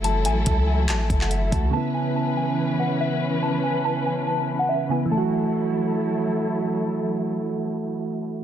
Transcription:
<<
  \new Staff \with { instrumentName = "Synth bell" } { \time 4/4 \key fis \minor \tempo 4 = 142 a''8 gis''8 a''8 gis''8 a''8. fis''16 e''8 a''8 | a''8 gis''8 a''8 gis''8 r8 fis''8 e''8 r8 | a''8 gis''8 a''8 gis''8 a''8. fis''16 e''8 gis''8 | a''2. r4 |
r1 | }
  \new Staff \with { instrumentName = "String section" } { \time 4/4 \key fis \minor <fis e' a'>1 | <e cis' b'>1~ | <e cis' b'>1 | <fis e' a'>1~ |
<fis e' a'>1 | }
  \new Staff \with { instrumentName = "Synth keys" } { \time 4/4 \key fis \minor <e a fis'>2.~ <e a fis'>8 <e a fis'>8 | <cis b e'>1~ | <cis b e'>2.~ <cis b e'>8 <cis b e'>8 | <e a fis'>1~ |
<e a fis'>1 | }
  \new Staff \with { instrumentName = "808-style bass" } { \clef bass \time 4/4 \key fis \minor fis,,8 a,,8 cis,4 a,,8 fis,,4 cis,8 | r1 | r1 | r1 |
r1 | }
  \new DrumStaff \with { instrumentName = "Drums" } \drummode { \time 4/4 hh8 hh8 <hh bd>4 <hc hh>8 <hh bd>16 hc16 hh8 <hh bd>8 | r4 r4 r4 r4 | r4 r4 r4 r4 | r4 r4 r4 r4 |
r4 r4 r4 r4 | }
>>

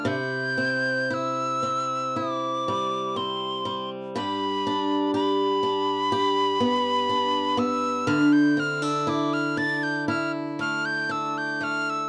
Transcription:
<<
  \new Staff \with { instrumentName = "Tin whistle" } { \time 4/4 \key c \major \tempo 4 = 60 g'''4 e'''4 d'''4 c'''8. r16 | b''4 b''2~ b''8 e'''8 | f'''16 g'''16 f'''16 e'''16 d'''16 f'''16 a'''16 g'''16 f'''16 r16 f'''16 g'''16 e'''16 g'''16 f'''16 e'''16 | }
  \new Staff \with { instrumentName = "Steel-string acoustic guitar" } { \time 4/4 \key c \major <c e'>8 c'8 e'8 c'8 e'8 g8 c'8 g8 | <g, g'>8 d'8 g'8 d'8 g'8 b8 d'8 b8 | <d e'>8 c'16 d'16 e'8 d'8 e'8 a8 d'8 a8 | }
>>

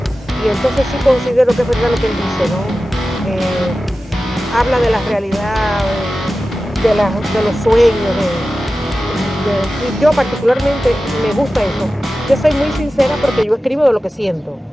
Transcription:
<<
  \new Staff \with { instrumentName = "Distorted electric guitar" } { \clef bass \time 4/4 \key cis \minor \tempo 4 = 125 r8 <b, fis b>8 <e, b, e>8 <cis, gis, cis>8 <b, fis b>8 r8 <cis, gis,>8 <e, b, e>8 | <cis, gis, cis>8 <fis, cis fis>8 <cis, gis,>8 <cis, gis,>8 <e, b, e>8 <cis, gis,>8 <fis, cis fis>8 <cis, gis,>8 | r8 <b, fis b>8 <e, b, e>8 <cis, gis, cis>8 <b, fis b>8 r8 <cis, gis,>8 <e, b, e>8 | <cis, gis, cis>8 <fis, cis fis>8 <cis, gis,>8 <cis, gis,>8 <e, b, e>8 <cis, gis,>8 <fis, cis fis>8 <cis, gis,>8 |
<e, b, e>4 <cis, gis, cis>4 <e, b, e>8 <cis, gis, cis>8 <fis, cis fis>4 | <cis, gis, cis>8 <cis, gis,>8 <b, fis b>8 r8 <fis, cis fis>4 <g, d g>8 <cis, gis,>8 | <cis, gis, cis>8 <cis, gis,>8 <e, b, e>8 <cis, gis,>8 <cis, gis, cis>8 r8 <e, b, e>8 <b, fis b>8 | }
  \new Staff \with { instrumentName = "Picked electric bass" } { \clef bass \time 4/4 \key cis \minor r8 b,,8 e,,8 cis,,8 b,,8 r8 cis,,8 e,,8 | cis,,8 fis,,8 cis,,8 cis,,8 e,,8 cis,,8 fis,,8 cis,,8 | r8 b,,8 e,,8 cis,,8 b,,8 r8 cis,,8 e,,8 | cis,,8 fis,,8 cis,,8 cis,,8 e,,8 cis,,8 fis,,8 cis,,8 |
e,,4 cis,,4 e,,8 cis,,8 fis,,4 | cis,,8 cis,,8 b,,8 r8 fis,,4 g,,8 cis,,8 | cis,,8 cis,,8 e,,8 cis,,8 cis,,8 r8 e,,8 b,,8 | }
  \new DrumStaff \with { instrumentName = "Drums" } \drummode { \time 4/4 <hho bd>8 bd8 <hho sn>8 bd8 <hho bd>4 <hho sn>8 bd8 | <hho bd>4 <hho sn>4 <hho bd>4 <hho sn>4 | <hho bd>8 bd8 <hho sn>8 bd8 <hho bd>4 <hho sn>8 bd8 | <hho bd>4 <hho sn>4 <hho bd>4 <hho sn>4 |
<hho bd>4 <hho sn>4 <hho bd>8 bd8 <hho sn>4 | <cymc bd>8 hh8 <hh sn>8 hh8 <hh bd>8 <hh bd>8 <hh sn>8 hh16 sn16 | <hh bd>8 hh8 <hh sn>8 hh8 <hh bd>8 <hh bd>8 <hh sn>8 hh8 | }
>>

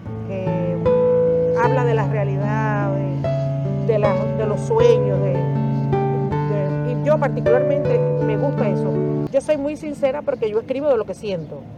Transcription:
\new Staff \with { instrumentName = "Nylon-string guitar" } { \time 4/4 \key a \major \tempo 4 = 78 << { r8 a'8 b'4 a'2 | e''4 cis''4 b'8. a'8. g'8 | a'4. d''8 b'4 a'4 | } \\ { a,8 e8 a8 cis'8 cis8 cis'8 a8 e'8 | cis8 g8 a8 g'8 cis8 g8 a4 | d8 d'8 a8 fis'8 d8 d'8 a8 fis'8 | } >> }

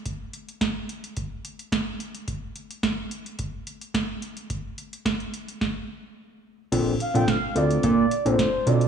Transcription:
<<
  \new Staff \with { instrumentName = "Soft synth lead" } { \time 4/4 \key bes \major \tempo 4 = 108 r1 | r1 | r1 | r8 f''16 g''16 f''8 d''8 d''8. c''8. d''8 | }
  \new Staff \with { instrumentName = "Tine electric piano" } { \time 4/4 \key bes \major r1 | r1 | r1 | <c' d' f' a'>8 r16 <c' d' f' a'>8 r16 <c' d' f' a'>8. r8 <c' d' f' a'>8 r16 <c' d' f' a'>16 r16 | }
  \new Staff \with { instrumentName = "Analog synth bass" } { \clef bass \time 4/4 \key bes \major r1 | r1 | r1 | bes,,8 r16 bes,,16 r8 d,8 bes,8 r16 bes,,16 r8 b,,8 | }
  \new DrumStaff \with { instrumentName = "Drums" } \drummode { \time 4/4 <hh bd>8 hh16 hh16 <hh bd sn>8 hh16 hh16 <hh bd>8 hh16 hh16 <hh bd sn>8 hh16 hh16 | <hh bd>8 hh16 hh16 <hh bd sn>8 hh16 hh16 <hh bd>8 hh16 hh16 <hh bd sn>8 hh16 hh16 | <hh bd>8 hh16 hh16 <hh bd sn>16 hh16 hh16 hh16 <bd sn>4 r4 | <cymc hh bd>8 hh16 hh16 <hh bd sn>8 hh16 hh16 <hh bd>8 hh16 hh16 <hh bd sn>8 hh16 hh16 | }
>>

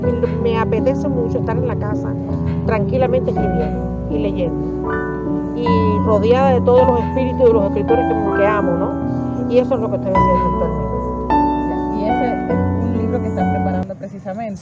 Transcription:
<<
  \new Staff \with { instrumentName = "Grand piano" } { \time 9/8 \key e \minor \tempo 4. = 54 << { r1 r8 | r2 <b'' d''' fis''' a'''>2~ <b'' d''' fis''' a'''>8 | r2 <b'' cis''' e''' g'''>2~ <b'' cis''' e''' g'''>8 | r1 r8 | } \\ { b'1 r8 | fis''2. b''4. | a''4. g''2~ g''8 r8 | b''4. a''4 fis''8 b'4 fis''8 | } >> }
  \new Staff \with { instrumentName = "Grand piano" } { \time 9/8 \key e \minor e,8 g8 cis'8 fis'8 a'8 cis'8 e,8 g8 <fis' a'>8 | b,,8 b8 d'8 fis'8 a'8 d'8 fis,8 b8 fis,8 | e,8 b8 cis'8 e'8 g'8 cis'8 b,8 b8 b,8 | b,,8 a8 b8 d'8 fis'8 b8 fis,8 a8 fis,8 | }
>>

